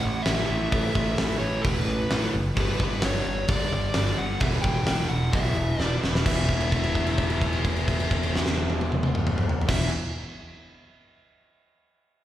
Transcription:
Already playing: overdriven electric guitar A2 E3 A3, lead electric guitar F#5
0.05 picked electric bass A1
0.23 overdriven electric guitar A2 E3, lead electric guitar E5, snare, open hi-hat
0.27 picked electric bass A1, overdriven electric guitar A3
0.38 snare
0.46 overdriven electric guitar A2 E3, lead electric guitar E5
0.50 picked electric bass A1, overdriven electric guitar A3
0.72 picked electric bass A1, kick, open hi-hat
0.95 picked electric bass A1, kick
1.18 picked electric bass A1, snare, open hi-hat
1.39 picked electric bass A1, overdriven electric guitar E3 A3, lead electric guitar C#5
1.44 overdriven electric guitar A2
1.62 picked electric bass E1, lead electric guitar B4, kick, open hi-hat
1.86 picked electric bass A1, snare
2.11 picked electric bass A1, overdriven electric guitar A2 E3 A3, snare, open hi-hat
2.22 snare
2.34 picked electric bass F#1
2.55 picked electric bass G1, overdriven electric guitar G2 D3 G3, kick, open hi-hat
2.60 lead electric guitar B4
2.80 kick
2.84 lead electric guitar B4
3.02 picked electric bass G1, lead electric guitar C#5, snare, open hi-hat
3.27 picked electric bass G1
3.47 picked electric bass G1, overdriven electric guitar G2 D3 G3, lead electric guitar D5, kick, open hi-hat
3.73 picked electric bass G1, lead electric guitar D5
3.94 picked electric bass G1, snare, open hi-hat
4.05 snare
4.18 picked electric bass G1, overdriven electric guitar G2 D3 G3, lead electric guitar F#5
4.40 picked electric bass E1, overdriven electric guitar E2 B2 E3, lead electric guitar E5, kick, open hi-hat
4.62 picked electric bass E1, lead electric guitar G5, kick
4.86 picked electric bass E1, snare, open hi-hat
5.09 picked electric bass E1, lead electric guitar F#5
5.32 picked electric bass B1, overdriven electric guitar E2 B2 E3, lead electric guitar E5, kick, open hi-hat
5.55 picked electric bass E1
5.79 picked electric bass E1, lead electric guitar D5, snare
6.02 picked electric bass E1, overdriven electric guitar E2 B2 E3, snare
6.15 snare
6.24 picked electric bass E1, overdriven electric guitar E2 B2, lead electric guitar E5, kick, crash
6.28 overdriven electric guitar E3
6.48 kick, crash
6.61 crash
6.72 kick, crash
6.84 crash
6.95 kick, crash
7.07 crash
7.18 kick, crash
7.30 crash
7.42 kick, crash
7.53 crash
7.65 kick, crash
7.76 crash
7.88 kick, crash
8.00 crash
8.11 kick, crash
8.23 crash
8.36 snare
8.46 snare
8.58 high tom
8.70 high tom
8.81 high tom
8.92 mid tom
9.03 mid tom
9.15 mid tom
9.27 mid tom
9.38 mid tom
9.49 floor tom
9.61 floor tom
9.66 picked electric bass E1, overdriven electric guitar E2 B2, lead electric guitar E5, kick, snare, crash
9.71 overdriven electric guitar E3

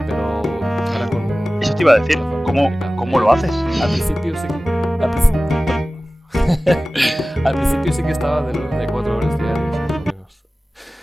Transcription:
Already playing: fingered electric bass D#2
0.10 grand piano D#3 D#4 D#5, trombone A#3, high bongo, high conga
0.27 high bongo, high conga
0.44 grand piano G3 G4 A#4, trombone A#3, high bongo, high conga, claves
0.60 fingered electric bass G2, grand piano D#3 D#4 D#5, trombone A#3, high bongo, high conga
0.78 high bongo, high conga
0.95 grand piano G3 G4 A#4, high bongo, high conga
1.11 fingered electric bass G#2, trombone G3, high bongo, low bongo, high conga, claves
1.29 trombone G#3, grand piano G#3 G#4 B4, high conga
1.46 high bongo, high conga, claves
1.62 grand piano D#3 D#4 D#5, high conga
1.79 trombone C#4, high bongo, high conga
1.96 fingered electric bass D#2, grand piano G#3 G#4 B4, trombone B3, high conga, claves
2.13 trombone B3, high bongo, high conga
2.30 grand piano G#3 G#4 B4, high conga
2.47 fingered electric bass F#2, trombone C#4, high bongo, low bongo, high conga, claves
2.64 grand piano F#3 F#4 F#5
2.81 grand piano F#3 F#4 F#5, high bongo, high conga
2.98 high bongo, high conga
3.14 grand piano A#3 A#4 C#5, trombone F#4, high bongo, high conga, claves
3.31 fingered electric bass C#2, grand piano F#3 F#4 F#5, trombone E4, high bongo, high conga
3.48 trombone E4, high bongo, high conga
3.65 grand piano A#3 A#4 C#5, high bongo, high conga
3.82 fingered electric bass F2, trombone G#3, high bongo, low bongo, high conga, claves
3.99 trombone G#3, grand piano G#3 G#4 A#4
4.16 high bongo, high conga, claves
4.33 grand piano F3 F4 F5, high conga
4.49 trombone D4, high bongo, high conga
4.66 fingered electric bass F2, grand piano G#3 G#4 A#4, trombone A#3, high conga, claves
4.83 high bongo, high conga
4.98 grand piano G#3 G#4 A#4, trombone A#3, high conga
5.16 fingered electric bass D#2, high bongo, low bongo, high conga, claves
5.33 grand piano D#3 D#4 D#5, trombone G3, high conga
5.50 fingered electric bass D#2, trombone A#3, grand piano D#4 G4 A#4, low bongo, high conga, claves
5.67 fingered electric bass D#2, trombone A#3, grand piano D#4 G4 A#4, low bongo, high conga, claves
6.34 fingered electric bass D#2, trombone A#3, grand piano D#4 G4 A#4, low bongo, high conga, claves
6.68 fingered electric bass D#2, trombone A#3, grand piano D#4 G4 A#4, low bongo, high conga, claves
6.85 high bongo, high conga, claves
7.02 grand piano D#3 D#4 D#5, high conga
7.19 high bongo, high conga
7.36 fingered electric bass D#2, grand piano G#3 G#4 A#4, high conga, low conga, claves
7.53 trombone C#4, high bongo, high conga
7.70 grand piano G#3 G#4 A#4, high conga
7.87 fingered electric bass C#2, trombone B3, high bongo, low bongo, high conga, claves
8.04 grand piano D#3 D#4 D#5
8.20 grand piano D#3 D#4 D#5, trombone B3, high bongo, high conga
8.37 high bongo, high conga
8.51 grand piano G#3 G#4 C#5, trombone C#4, high bongo, high conga, claves
8.61 trombone B3
8.70 fingered electric bass G#1, grand piano D#3 D#4 D#5, trombone A#3, high bongo, high conga
8.80 trombone B3
8.88 trombone G#3, high bongo, high conga
9.05 fingered electric bass B1, grand piano G#3 G#4 C#5, high bongo, high conga
9.21 fingered electric bass D2, trombone A#3, high bongo, low bongo, high conga, claves
9.39 grand piano F3 F4 G#4, trombone A#3
9.56 high bongo, high conga, claves
9.73 grand piano D3 D4 D5, high conga
9.89 trombone D#4, high bongo, high conga
10.06 fingered electric bass F2, grand piano F3 F4 G#4, trombone D4, high conga, low conga, claves

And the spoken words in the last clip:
Pero ahora con. Eso te iba a decir. ¿Cómo, ¿cómo lo haces? Al principio sí que. Al, principio sí que estaba del orden de cuatro horas diarias, más o menos.